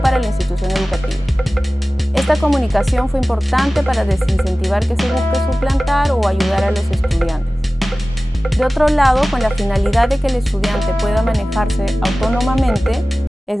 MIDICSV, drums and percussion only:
0, 0, Header, 1, 2, 480
1, 0, Start_track
1, 0, Key_signature, 3, "minor"
1, 0, Tempo, 352941
1, 71, Time_signature, 4, 2, 24, 8
1, 18051, End_track
2, 0, Start_track
2, 0, Title_t, "Drums"
2, 68, Note_on_c, 9, 36, 122
2, 73, Note_on_c, 9, 42, 87
2, 204, Note_off_c, 9, 36, 0
2, 209, Note_off_c, 9, 42, 0
2, 210, Note_on_c, 9, 77, 78
2, 313, Note_on_c, 9, 42, 66
2, 346, Note_off_c, 9, 77, 0
2, 449, Note_off_c, 9, 42, 0
2, 551, Note_on_c, 9, 42, 75
2, 687, Note_off_c, 9, 42, 0
2, 792, Note_on_c, 9, 42, 32
2, 871, Note_off_c, 9, 42, 0
2, 871, Note_on_c, 9, 42, 42
2, 951, Note_off_c, 9, 42, 0
2, 951, Note_on_c, 9, 42, 56
2, 1030, Note_off_c, 9, 42, 0
2, 1030, Note_on_c, 9, 38, 122
2, 1030, Note_on_c, 9, 42, 83
2, 1166, Note_off_c, 9, 38, 0
2, 1166, Note_off_c, 9, 42, 0
2, 1270, Note_on_c, 9, 42, 70
2, 1270, Note_on_c, 9, 77, 56
2, 1406, Note_off_c, 9, 42, 0
2, 1406, Note_off_c, 9, 77, 0
2, 1410, Note_on_c, 9, 77, 52
2, 1511, Note_on_c, 9, 42, 84
2, 1546, Note_off_c, 9, 77, 0
2, 1647, Note_off_c, 9, 42, 0
2, 1748, Note_on_c, 9, 36, 112
2, 1752, Note_on_c, 9, 42, 39
2, 1884, Note_off_c, 9, 36, 0
2, 1888, Note_off_c, 9, 42, 0
2, 1892, Note_on_c, 9, 77, 55
2, 1989, Note_on_c, 9, 36, 123
2, 1995, Note_on_c, 9, 42, 86
2, 2028, Note_off_c, 9, 77, 0
2, 2125, Note_off_c, 9, 36, 0
2, 2131, Note_off_c, 9, 42, 0
2, 2133, Note_on_c, 9, 77, 78
2, 2234, Note_on_c, 9, 42, 63
2, 2269, Note_off_c, 9, 77, 0
2, 2370, Note_off_c, 9, 42, 0
2, 2474, Note_on_c, 9, 42, 74
2, 2610, Note_off_c, 9, 42, 0
2, 2713, Note_on_c, 9, 42, 71
2, 2849, Note_off_c, 9, 42, 0
2, 2956, Note_on_c, 9, 38, 125
2, 2956, Note_on_c, 9, 42, 82
2, 3092, Note_off_c, 9, 38, 0
2, 3092, Note_off_c, 9, 42, 0
2, 3094, Note_on_c, 9, 77, 57
2, 3195, Note_on_c, 9, 42, 69
2, 3230, Note_off_c, 9, 77, 0
2, 3331, Note_off_c, 9, 42, 0
2, 3435, Note_on_c, 9, 42, 85
2, 3571, Note_off_c, 9, 42, 0
2, 3676, Note_on_c, 9, 42, 40
2, 3812, Note_off_c, 9, 42, 0
2, 3814, Note_on_c, 9, 77, 51
2, 3911, Note_on_c, 9, 36, 127
2, 3915, Note_on_c, 9, 42, 77
2, 3950, Note_off_c, 9, 77, 0
2, 4047, Note_off_c, 9, 36, 0
2, 4051, Note_off_c, 9, 42, 0
2, 4053, Note_on_c, 9, 77, 73
2, 4189, Note_off_c, 9, 77, 0
2, 4394, Note_on_c, 9, 42, 74
2, 4530, Note_off_c, 9, 42, 0
2, 4636, Note_on_c, 9, 42, 31
2, 4668, Note_off_c, 9, 42, 0
2, 4668, Note_on_c, 9, 42, 40
2, 4703, Note_off_c, 9, 42, 0
2, 4703, Note_on_c, 9, 42, 48
2, 4738, Note_off_c, 9, 42, 0
2, 4738, Note_on_c, 9, 42, 54
2, 4874, Note_off_c, 9, 42, 0
2, 4874, Note_on_c, 9, 38, 124
2, 4874, Note_on_c, 9, 42, 79
2, 5010, Note_off_c, 9, 38, 0
2, 5010, Note_off_c, 9, 42, 0
2, 5112, Note_on_c, 9, 42, 67
2, 5112, Note_on_c, 9, 77, 50
2, 5248, Note_off_c, 9, 42, 0
2, 5248, Note_off_c, 9, 77, 0
2, 5251, Note_on_c, 9, 77, 52
2, 5351, Note_on_c, 9, 42, 81
2, 5387, Note_off_c, 9, 77, 0
2, 5487, Note_off_c, 9, 42, 0
2, 5589, Note_on_c, 9, 36, 108
2, 5594, Note_on_c, 9, 42, 37
2, 5725, Note_off_c, 9, 36, 0
2, 5730, Note_off_c, 9, 42, 0
2, 5731, Note_on_c, 9, 77, 52
2, 5829, Note_on_c, 9, 36, 118
2, 5832, Note_on_c, 9, 42, 77
2, 5867, Note_off_c, 9, 77, 0
2, 5965, Note_off_c, 9, 36, 0
2, 5968, Note_off_c, 9, 42, 0
2, 5971, Note_on_c, 9, 77, 74
2, 6074, Note_on_c, 9, 42, 55
2, 6107, Note_off_c, 9, 77, 0
2, 6210, Note_off_c, 9, 42, 0
2, 6311, Note_on_c, 9, 42, 74
2, 6447, Note_off_c, 9, 42, 0
2, 6551, Note_on_c, 9, 42, 65
2, 6687, Note_off_c, 9, 42, 0
2, 6790, Note_on_c, 9, 38, 121
2, 6790, Note_on_c, 9, 42, 76
2, 6926, Note_off_c, 9, 38, 0
2, 6926, Note_off_c, 9, 42, 0
2, 6929, Note_on_c, 9, 77, 57
2, 7029, Note_on_c, 9, 42, 62
2, 7065, Note_off_c, 9, 77, 0
2, 7165, Note_off_c, 9, 42, 0
2, 7270, Note_on_c, 9, 42, 82
2, 7406, Note_off_c, 9, 42, 0
2, 7512, Note_on_c, 9, 42, 36
2, 7648, Note_off_c, 9, 42, 0
2, 7648, Note_on_c, 9, 77, 50
2, 7748, Note_on_c, 9, 36, 110
2, 7750, Note_on_c, 9, 42, 77
2, 7784, Note_off_c, 9, 77, 0
2, 7884, Note_off_c, 9, 36, 0
2, 7886, Note_off_c, 9, 42, 0
2, 7888, Note_on_c, 9, 77, 76
2, 7988, Note_on_c, 9, 42, 59
2, 8024, Note_off_c, 9, 77, 0
2, 8124, Note_off_c, 9, 42, 0
2, 8230, Note_on_c, 9, 42, 72
2, 8366, Note_off_c, 9, 42, 0
2, 8469, Note_on_c, 9, 42, 67
2, 8605, Note_off_c, 9, 42, 0
2, 8709, Note_on_c, 9, 38, 122
2, 8709, Note_on_c, 9, 42, 77
2, 8845, Note_off_c, 9, 38, 0
2, 8845, Note_off_c, 9, 42, 0
2, 8949, Note_on_c, 9, 42, 64
2, 8949, Note_on_c, 9, 77, 54
2, 9085, Note_off_c, 9, 42, 0
2, 9085, Note_off_c, 9, 77, 0
2, 9088, Note_on_c, 9, 77, 53
2, 9192, Note_on_c, 9, 42, 82
2, 9224, Note_off_c, 9, 77, 0
2, 9328, Note_off_c, 9, 42, 0
2, 9429, Note_on_c, 9, 36, 106
2, 9433, Note_on_c, 9, 42, 36
2, 9565, Note_off_c, 9, 36, 0
2, 9569, Note_off_c, 9, 42, 0
2, 9573, Note_on_c, 9, 77, 54
2, 9669, Note_on_c, 9, 36, 112
2, 9672, Note_on_c, 9, 42, 78
2, 9709, Note_off_c, 9, 77, 0
2, 9805, Note_off_c, 9, 36, 0
2, 9808, Note_off_c, 9, 42, 0
2, 9810, Note_on_c, 9, 77, 81
2, 9912, Note_on_c, 9, 42, 58
2, 9946, Note_off_c, 9, 77, 0
2, 10048, Note_off_c, 9, 42, 0
2, 10393, Note_on_c, 9, 42, 69
2, 10529, Note_off_c, 9, 42, 0
2, 10630, Note_on_c, 9, 38, 113
2, 10630, Note_on_c, 9, 42, 82
2, 10766, Note_off_c, 9, 38, 0
2, 10766, Note_off_c, 9, 42, 0
2, 10770, Note_on_c, 9, 77, 58
2, 10875, Note_on_c, 9, 42, 68
2, 10906, Note_off_c, 9, 77, 0
2, 11011, Note_off_c, 9, 42, 0
2, 11113, Note_on_c, 9, 42, 79
2, 11249, Note_off_c, 9, 42, 0
2, 11353, Note_on_c, 9, 42, 36
2, 11489, Note_off_c, 9, 42, 0
2, 11491, Note_on_c, 9, 77, 56
2, 11590, Note_on_c, 9, 36, 114
2, 11591, Note_on_c, 9, 42, 81
2, 11627, Note_off_c, 9, 77, 0
2, 11726, Note_off_c, 9, 36, 0
2, 11727, Note_off_c, 9, 42, 0
2, 11728, Note_on_c, 9, 77, 83
2, 11832, Note_on_c, 9, 42, 65
2, 11864, Note_off_c, 9, 77, 0
2, 11968, Note_off_c, 9, 42, 0
2, 12072, Note_on_c, 9, 42, 75
2, 12208, Note_off_c, 9, 42, 0
2, 12310, Note_on_c, 9, 36, 58
2, 12311, Note_on_c, 9, 42, 69
2, 12446, Note_off_c, 9, 36, 0
2, 12447, Note_off_c, 9, 42, 0
2, 12451, Note_on_c, 9, 38, 36
2, 12553, Note_off_c, 9, 38, 0
2, 12553, Note_on_c, 9, 38, 120
2, 12553, Note_on_c, 9, 42, 87
2, 12689, Note_off_c, 9, 38, 0
2, 12689, Note_off_c, 9, 42, 0
2, 12794, Note_on_c, 9, 42, 69
2, 12794, Note_on_c, 9, 77, 56
2, 12929, Note_off_c, 9, 77, 0
2, 12929, Note_on_c, 9, 77, 54
2, 12930, Note_off_c, 9, 42, 0
2, 13029, Note_on_c, 9, 42, 81
2, 13065, Note_off_c, 9, 77, 0
2, 13165, Note_off_c, 9, 42, 0
2, 13269, Note_on_c, 9, 36, 97
2, 13269, Note_on_c, 9, 42, 40
2, 13405, Note_off_c, 9, 36, 0
2, 13405, Note_off_c, 9, 42, 0
2, 13407, Note_on_c, 9, 77, 55
2, 13508, Note_on_c, 9, 36, 116
2, 13509, Note_on_c, 9, 42, 83
2, 13543, Note_off_c, 9, 77, 0
2, 13644, Note_off_c, 9, 36, 0
2, 13645, Note_off_c, 9, 42, 0
2, 13646, Note_on_c, 9, 77, 81
2, 13748, Note_on_c, 9, 42, 67
2, 13782, Note_off_c, 9, 77, 0
2, 13884, Note_off_c, 9, 42, 0
2, 13989, Note_on_c, 9, 42, 79
2, 14125, Note_off_c, 9, 42, 0
2, 14229, Note_on_c, 9, 42, 76
2, 14365, Note_off_c, 9, 42, 0
2, 14469, Note_on_c, 9, 38, 117
2, 14469, Note_on_c, 9, 42, 85
2, 14605, Note_off_c, 9, 38, 0
2, 14605, Note_off_c, 9, 42, 0
2, 14608, Note_on_c, 9, 77, 63
2, 14709, Note_on_c, 9, 42, 73
2, 14744, Note_off_c, 9, 77, 0
2, 14845, Note_off_c, 9, 42, 0
2, 14951, Note_on_c, 9, 42, 85
2, 15087, Note_off_c, 9, 42, 0
2, 15190, Note_on_c, 9, 42, 38
2, 15326, Note_off_c, 9, 42, 0
2, 15330, Note_on_c, 9, 77, 55
2, 15428, Note_on_c, 9, 36, 118
2, 15432, Note_on_c, 9, 42, 85
2, 15466, Note_off_c, 9, 77, 0
2, 15564, Note_off_c, 9, 36, 0
2, 15568, Note_off_c, 9, 42, 0
2, 15671, Note_on_c, 9, 42, 63
2, 15807, Note_off_c, 9, 42, 0
2, 15912, Note_on_c, 9, 42, 77
2, 16048, Note_off_c, 9, 42, 0
2, 16153, Note_on_c, 9, 42, 74
2, 16289, Note_off_c, 9, 42, 0
2, 16392, Note_on_c, 9, 38, 127
2, 16392, Note_on_c, 9, 42, 86
2, 16528, Note_off_c, 9, 38, 0
2, 16528, Note_off_c, 9, 42, 0
2, 16632, Note_on_c, 9, 42, 72
2, 16632, Note_on_c, 9, 77, 54
2, 16768, Note_off_c, 9, 42, 0
2, 16768, Note_off_c, 9, 77, 0
2, 16770, Note_on_c, 9, 77, 57
2, 16871, Note_on_c, 9, 42, 91
2, 16906, Note_off_c, 9, 77, 0
2, 17007, Note_off_c, 9, 42, 0
2, 17110, Note_on_c, 9, 36, 109
2, 17110, Note_on_c, 9, 42, 39
2, 17246, Note_off_c, 9, 36, 0
2, 17246, Note_off_c, 9, 42, 0
2, 17249, Note_on_c, 9, 77, 52
2, 17272, Note_off_c, 9, 77, 0
2, 17272, Note_on_c, 9, 77, 42
2, 17300, Note_off_c, 9, 77, 0
2, 17300, Note_on_c, 9, 77, 34
2, 17325, Note_off_c, 9, 77, 0
2, 17325, Note_on_c, 9, 77, 29
2, 17350, Note_on_c, 9, 36, 127
2, 17351, Note_on_c, 9, 42, 81
2, 17461, Note_off_c, 9, 77, 0
2, 17486, Note_off_c, 9, 36, 0
2, 17487, Note_off_c, 9, 42, 0
2, 17491, Note_on_c, 9, 77, 79
2, 17592, Note_on_c, 9, 42, 63
2, 17627, Note_off_c, 9, 77, 0
2, 17728, Note_off_c, 9, 42, 0
2, 17831, Note_on_c, 9, 42, 77
2, 17967, Note_off_c, 9, 42, 0
2, 18051, End_track
0, 0, End_of_file